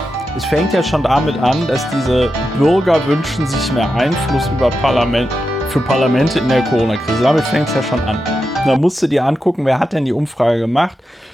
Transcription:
Already playing: steel-string acoustic guitar C3, mandolin B5
0.14 mandolin G5
0.27 upright bass D2, steel-string acoustic guitar D3, mandolin F#5
0.43 mandolin G5
0.56 steel-string acoustic guitar D3 A3 D4 F#4, five-string banjo A3 D4, mandolin A5
0.73 mandolin A5
0.86 upright bass A1, steel-string acoustic guitar A2
1.15 steel-string acoustic guitar D3 A3 D4 F#4, five-string banjo A3 D4
1.46 upright bass A1, steel-string acoustic guitar A2, five-string banjo G3
1.52 five-string banjo A3
1.61 mandolin D5
1.75 steel-string acoustic guitar D3 A3 D4 E4, mandolin A3 E4 D5 F#5 A5, five-string banjo A3
1.92 five-string banjo D4, mandolin E5
2.05 upright bass E1, steel-string acoustic guitar E2, five-string banjo A3
2.22 five-string banjo G4
2.34 steel-string acoustic guitar D3 A3 D4 E4, mandolin A3 E4 D5 A5, five-string banjo D4
2.52 five-string banjo A3
2.64 upright bass A1, steel-string acoustic guitar A2, five-string banjo D4
2.81 five-string banjo A3
2.94 steel-string acoustic guitar D3 A3 D4 E4, mandolin A3 E4 D5 A5, five-string banjo D4
3.11 five-string banjo G4
3.24 upright bass A1, steel-string acoustic guitar E2, five-string banjo A3
3.40 five-string banjo G4
3.52 upright bass B1, steel-string acoustic guitar D3 A3 D4 E4, mandolin A3 E4 D5 A5, five-string banjo D4
3.70 five-string banjo A3
3.83 upright bass C2, steel-string acoustic guitar C3, five-string banjo G3
3.99 five-string banjo C4, mandolin F#5
4.12 upright bass C2, steel-string acoustic guitar E3 G3 C4 E4, five-string banjo G3, mandolin C4 E4 C5 G5 A5
4.28 five-string banjo E4, mandolin G5
4.42 upright bass B1, steel-string acoustic guitar G2, five-string banjo G3
4.59 five-string banjo G4
4.71 upright bass A1, steel-string acoustic guitar E3 G3 C4 E4, mandolin C4 E4 C5 G5, five-string banjo E4
4.88 five-string banjo G3, steel-string acoustic guitar C4 E4
5.01 upright bass G1, steel-string acoustic guitar G2, five-string banjo D3
5.18 five-string banjo D4
5.30 steel-string acoustic guitar D3 G3 B3 G4, mandolin B3 G4 D5 G5, five-string banjo B3
5.48 five-string banjo G4
5.60 upright bass D2, steel-string acoustic guitar D3, five-string banjo D4
5.77 five-string banjo B3
5.89 steel-string acoustic guitar D3 G3 B3 G4, mandolin B3 G4 D5 G5, five-string banjo G4
6.07 five-string banjo G3
6.19 upright bass A1, steel-string acoustic guitar A2, five-string banjo G3
6.27 five-string banjo A3
6.36 five-string banjo D4, mandolin E5
6.49 steel-string acoustic guitar D3 A3 D4 E4, mandolin A3 E4 D5 G5 A5, five-string banjo A3
6.65 five-string banjo D4, steel-string acoustic guitar D4 E4, mandolin F#5
6.78 upright bass E2, steel-string acoustic guitar E2, five-string banjo A3
6.95 five-string banjo G4
7.08 steel-string acoustic guitar D3 A3 D4 E4, mandolin A3 E4 D5 E5 A5, five-string banjo D4
7.23 five-string banjo A3, mandolin D5
7.38 upright bass A1, steel-string acoustic guitar A2, five-string banjo G3, mandolin F#5
7.45 five-string banjo A3
7.55 five-string banjo D4
7.67 steel-string acoustic guitar D3 A3 D4 E4, mandolin A3 E4 D5 E5 A5, five-string banjo D4
7.84 five-string banjo A3
7.97 steel-string acoustic guitar E2, upright bass E2, five-string banjo D4
8.13 five-string banjo A3
8.26 steel-string acoustic guitar D3 A3 D4 E4, mandolin A3 E4 D5 F#5 A5, five-string banjo D4
8.42 five-string banjo A3, steel-string acoustic guitar D4 E4, mandolin E5
8.55 upright bass C2, steel-string acoustic guitar C3, five-string banjo G3, mandolin G5
8.73 five-string banjo C4

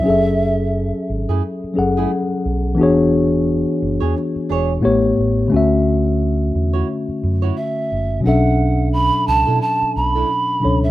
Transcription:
Already playing: pan flute E5
0.01 tine electric piano F#3 C#4
0.06 fingered electric bass F#1, tine electric piano G#4 A4
0.10 tine electric piano E5
1.10 fingered electric bass G#1
1.29 fingered electric bass F#2, nylon-string guitar A3 E4 G#4
1.64 muted fingered electric bass stroke
1.74 fingered electric bass F#1, tine electric piano F#3 C#4 G#4 A4
1.79 tine electric piano F#5
1.97 nylon-string guitar A3 E4 G#4
2.45 fingered electric bass B1
2.75 tine electric piano E3 B3 D4
2.79 fingered electric bass E1, tine electric piano F#4 G#4 C#5
3.82 fingered electric bass F#1
4.00 fingered electric bass E2, nylon-string guitar D4 G#4 C#5
4.16 muted nylon-string guitar stroke
4.36 muted fingered electric bass stroke
4.49 fingered electric bass E1, nylon-string guitar D4 G#4 C#5
4.81 tine electric piano A2 A3 B3 G4
4.85 fingered electric bass A1, tine electric piano C#5
5.19 fingered electric bass A1
5.48 tine electric piano D3 A3
5.52 fingered electric bass D2, tine electric piano C#4 F#4
5.57 tine electric piano E5
6.55 fingered electric bass E2
6.73 nylon-string guitar E4 F#4 C#5
7.08 muted fingered electric bass stroke
7.23 fingered electric bass F#2
7.42 nylon-string guitar E4 F#4 C#5
7.57 pan flute E5
7.92 fingered electric bass F#1
8.20 tine electric piano B2 F#3 C#4
8.25 fingered electric bass B1, tine electric piano D4 A4 E5, pan flute F#5
8.93 pan flute B5
9.28 fingered electric bass C#2, pan flute A5
9.46 fingered electric bass B2, nylon-string guitar D4 E4 A4
9.62 pan flute A5
9.82 muted fingered electric bass stroke
9.96 fingered electric bass B1, pan flute B5
10.15 nylon-string guitar D4 E4 A4
10.61 tine electric piano B2 F#3 C#4 D4 A4
10.65 fingered electric bass C#2, tine electric piano C#5
10.84 pan flute E5

